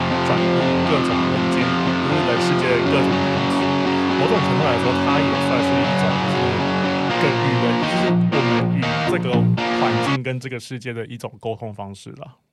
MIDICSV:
0, 0, Header, 1, 2, 480
1, 0, Start_track
1, 0, Tempo, 497512
1, 1075, Time_signature, 4, 2, 24, 8
1, 9807, End_track
2, 0, Start_track
2, 0, Title_t, "Overdriven electric guitar"
2, 0, Program_c, 0, 29
2, 0, Note_on_c, 0, 48, 96
2, 0, Note_on_c, 0, 53, 107
2, 100, Note_off_c, 0, 48, 0
2, 103, Note_off_c, 0, 53, 0
2, 104, Note_on_c, 0, 41, 81
2, 112, Note_on_c, 0, 48, 73
2, 114, Note_on_c, 0, 53, 89
2, 335, Note_off_c, 0, 41, 0
2, 343, Note_off_c, 0, 48, 0
2, 346, Note_on_c, 0, 41, 81
2, 349, Note_off_c, 0, 53, 0
2, 355, Note_on_c, 0, 48, 88
2, 360, Note_on_c, 0, 53, 101
2, 573, Note_off_c, 0, 41, 0
2, 575, Note_off_c, 0, 48, 0
2, 585, Note_off_c, 0, 53, 0
2, 585, Note_on_c, 0, 41, 94
2, 587, Note_on_c, 0, 48, 91
2, 596, Note_on_c, 0, 53, 96
2, 810, Note_off_c, 0, 41, 0
2, 817, Note_off_c, 0, 48, 0
2, 821, Note_on_c, 0, 41, 89
2, 823, Note_off_c, 0, 53, 0
2, 828, Note_on_c, 0, 48, 92
2, 834, Note_on_c, 0, 53, 105
2, 1056, Note_off_c, 0, 41, 0
2, 1061, Note_off_c, 0, 48, 0
2, 1067, Note_off_c, 0, 53, 0
2, 1068, Note_on_c, 0, 41, 101
2, 1072, Note_on_c, 0, 48, 101
2, 1078, Note_on_c, 0, 53, 96
2, 1298, Note_off_c, 0, 41, 0
2, 1306, Note_off_c, 0, 48, 0
2, 1309, Note_on_c, 0, 41, 79
2, 1311, Note_off_c, 0, 53, 0
2, 1317, Note_on_c, 0, 48, 92
2, 1323, Note_on_c, 0, 53, 85
2, 1533, Note_off_c, 0, 41, 0
2, 1541, Note_off_c, 0, 48, 0
2, 1545, Note_on_c, 0, 41, 87
2, 1546, Note_off_c, 0, 53, 0
2, 1553, Note_on_c, 0, 48, 90
2, 1557, Note_on_c, 0, 53, 103
2, 1786, Note_off_c, 0, 41, 0
2, 1793, Note_off_c, 0, 48, 0
2, 1797, Note_on_c, 0, 41, 105
2, 1798, Note_off_c, 0, 53, 0
2, 1804, Note_on_c, 0, 48, 100
2, 1810, Note_on_c, 0, 53, 93
2, 2026, Note_off_c, 0, 41, 0
2, 2027, Note_off_c, 0, 48, 0
2, 2037, Note_off_c, 0, 53, 0
2, 2037, Note_on_c, 0, 41, 77
2, 2039, Note_on_c, 0, 48, 76
2, 2048, Note_on_c, 0, 53, 102
2, 2264, Note_off_c, 0, 41, 0
2, 2270, Note_off_c, 0, 48, 0
2, 2275, Note_off_c, 0, 53, 0
2, 2275, Note_on_c, 0, 41, 95
2, 2282, Note_on_c, 0, 48, 101
2, 2286, Note_on_c, 0, 53, 117
2, 2503, Note_off_c, 0, 41, 0
2, 2512, Note_off_c, 0, 48, 0
2, 2515, Note_on_c, 0, 41, 94
2, 2516, Note_off_c, 0, 53, 0
2, 2523, Note_on_c, 0, 48, 104
2, 2528, Note_on_c, 0, 53, 96
2, 2740, Note_off_c, 0, 41, 0
2, 2744, Note_off_c, 0, 48, 0
2, 2746, Note_off_c, 0, 53, 0
2, 2753, Note_on_c, 0, 42, 100
2, 2760, Note_on_c, 0, 49, 115
2, 2763, Note_on_c, 0, 54, 118
2, 2996, Note_off_c, 0, 49, 0
2, 2997, Note_off_c, 0, 42, 0
2, 3001, Note_on_c, 0, 42, 93
2, 3008, Note_on_c, 0, 49, 104
2, 3011, Note_off_c, 0, 54, 0
2, 3015, Note_on_c, 0, 54, 107
2, 3233, Note_off_c, 0, 49, 0
2, 3235, Note_off_c, 0, 42, 0
2, 3239, Note_on_c, 0, 42, 85
2, 3245, Note_on_c, 0, 49, 86
2, 3248, Note_off_c, 0, 54, 0
2, 3251, Note_on_c, 0, 54, 94
2, 3472, Note_off_c, 0, 49, 0
2, 3480, Note_off_c, 0, 42, 0
2, 3483, Note_on_c, 0, 49, 92
2, 3484, Note_on_c, 0, 42, 88
2, 3490, Note_off_c, 0, 54, 0
2, 3494, Note_on_c, 0, 54, 97
2, 3710, Note_off_c, 0, 42, 0
2, 3713, Note_off_c, 0, 49, 0
2, 3714, Note_on_c, 0, 42, 99
2, 3722, Note_off_c, 0, 54, 0
2, 3725, Note_on_c, 0, 49, 94
2, 3726, Note_on_c, 0, 54, 106
2, 3942, Note_off_c, 0, 42, 0
2, 3953, Note_off_c, 0, 49, 0
2, 3953, Note_on_c, 0, 42, 83
2, 3954, Note_off_c, 0, 54, 0
2, 3964, Note_on_c, 0, 49, 79
2, 3965, Note_on_c, 0, 54, 100
2, 4190, Note_off_c, 0, 42, 0
2, 4197, Note_off_c, 0, 49, 0
2, 4199, Note_off_c, 0, 54, 0
2, 4202, Note_on_c, 0, 42, 88
2, 4209, Note_on_c, 0, 49, 102
2, 4211, Note_on_c, 0, 54, 109
2, 4432, Note_off_c, 0, 42, 0
2, 4438, Note_off_c, 0, 49, 0
2, 4443, Note_on_c, 0, 42, 84
2, 4446, Note_off_c, 0, 54, 0
2, 4450, Note_on_c, 0, 49, 89
2, 4458, Note_on_c, 0, 54, 92
2, 4659, Note_off_c, 0, 42, 0
2, 4665, Note_off_c, 0, 49, 0
2, 4670, Note_on_c, 0, 42, 91
2, 4671, Note_off_c, 0, 54, 0
2, 4676, Note_on_c, 0, 49, 95
2, 4683, Note_on_c, 0, 54, 93
2, 4900, Note_off_c, 0, 42, 0
2, 4907, Note_off_c, 0, 49, 0
2, 4909, Note_off_c, 0, 54, 0
2, 4911, Note_on_c, 0, 42, 104
2, 4919, Note_on_c, 0, 49, 103
2, 4920, Note_on_c, 0, 54, 106
2, 5138, Note_off_c, 0, 42, 0
2, 5142, Note_off_c, 0, 49, 0
2, 5148, Note_off_c, 0, 54, 0
2, 5149, Note_on_c, 0, 42, 83
2, 5153, Note_on_c, 0, 49, 86
2, 5160, Note_on_c, 0, 54, 97
2, 5370, Note_off_c, 0, 42, 0
2, 5380, Note_off_c, 0, 49, 0
2, 5382, Note_on_c, 0, 42, 95
2, 5387, Note_off_c, 0, 54, 0
2, 5392, Note_on_c, 0, 49, 101
2, 5399, Note_on_c, 0, 54, 91
2, 5615, Note_off_c, 0, 42, 0
2, 5623, Note_off_c, 0, 49, 0
2, 5626, Note_off_c, 0, 54, 0
2, 5626, Note_on_c, 0, 42, 97
2, 5635, Note_on_c, 0, 49, 97
2, 5638, Note_on_c, 0, 54, 112
2, 5865, Note_off_c, 0, 42, 0
2, 5873, Note_off_c, 0, 49, 0
2, 5877, Note_on_c, 0, 42, 75
2, 5880, Note_off_c, 0, 54, 0
2, 5885, Note_on_c, 0, 49, 84
2, 5892, Note_on_c, 0, 54, 94
2, 6104, Note_off_c, 0, 42, 0
2, 6110, Note_off_c, 0, 49, 0
2, 6115, Note_off_c, 0, 54, 0
2, 6116, Note_on_c, 0, 42, 100
2, 6121, Note_on_c, 0, 49, 88
2, 6126, Note_on_c, 0, 54, 106
2, 6344, Note_off_c, 0, 42, 0
2, 6354, Note_off_c, 0, 49, 0
2, 6355, Note_off_c, 0, 54, 0
2, 6355, Note_on_c, 0, 42, 88
2, 6366, Note_on_c, 0, 49, 84
2, 6366, Note_on_c, 0, 54, 101
2, 6591, Note_off_c, 0, 42, 0
2, 6597, Note_off_c, 0, 49, 0
2, 6603, Note_off_c, 0, 54, 0
2, 6603, Note_on_c, 0, 42, 97
2, 6608, Note_on_c, 0, 49, 83
2, 6615, Note_on_c, 0, 54, 92
2, 6822, Note_off_c, 0, 42, 0
2, 6825, Note_off_c, 0, 49, 0
2, 6828, Note_off_c, 0, 54, 0
2, 6844, Note_on_c, 0, 46, 89
2, 6849, Note_on_c, 0, 53, 92
2, 6851, Note_on_c, 0, 58, 111
2, 7549, Note_off_c, 0, 46, 0
2, 7549, Note_off_c, 0, 58, 0
2, 7552, Note_off_c, 0, 53, 0
2, 7552, Note_on_c, 0, 51, 80
2, 7560, Note_on_c, 0, 58, 90
2, 7562, Note_on_c, 0, 63, 107
2, 7784, Note_off_c, 0, 51, 0
2, 7788, Note_off_c, 0, 58, 0
2, 7789, Note_off_c, 0, 63, 0
2, 7798, Note_on_c, 0, 46, 58
2, 7801, Note_on_c, 0, 53, 68
2, 7986, Note_off_c, 0, 46, 0
2, 7988, Note_off_c, 0, 53, 0
2, 8039, Note_on_c, 0, 46, 89
2, 8045, Note_on_c, 0, 53, 95
2, 8052, Note_on_c, 0, 58, 92
2, 8268, Note_off_c, 0, 46, 0
2, 8271, Note_off_c, 0, 53, 0
2, 8274, Note_off_c, 0, 58, 0
2, 8283, Note_on_c, 0, 46, 64
2, 8290, Note_on_c, 0, 53, 73
2, 8469, Note_off_c, 0, 46, 0
2, 8473, Note_off_c, 0, 53, 0
2, 8517, Note_on_c, 0, 51, 89
2, 8521, Note_on_c, 0, 58, 96
2, 8525, Note_on_c, 0, 63, 102
2, 8747, Note_off_c, 0, 51, 0
2, 8749, Note_off_c, 0, 58, 0
2, 8751, Note_off_c, 0, 63, 0
2, 8757, Note_on_c, 0, 46, 75
2, 8762, Note_on_c, 0, 53, 76
2, 8946, Note_off_c, 0, 46, 0
2, 8949, Note_off_c, 0, 53, 0
2, 9004, Note_on_c, 0, 46, 64
2, 9009, Note_on_c, 0, 53, 68
2, 9190, Note_off_c, 0, 46, 0
2, 9193, Note_off_c, 0, 53, 0
2, 9240, Note_on_c, 0, 46, 94
2, 9245, Note_on_c, 0, 53, 96
2, 9249, Note_on_c, 0, 58, 111
2, 9703, Note_off_c, 0, 46, 0
2, 9707, Note_on_c, 0, 49, 84
2, 9709, Note_off_c, 0, 53, 0
2, 9713, Note_on_c, 0, 56, 83
2, 9714, Note_off_c, 0, 58, 0
2, 9721, Note_on_c, 0, 61, 105
2, 9807, Note_off_c, 0, 49, 0
2, 9807, Note_off_c, 0, 56, 0
2, 9807, Note_off_c, 0, 61, 0
2, 9807, End_track
0, 0, End_of_file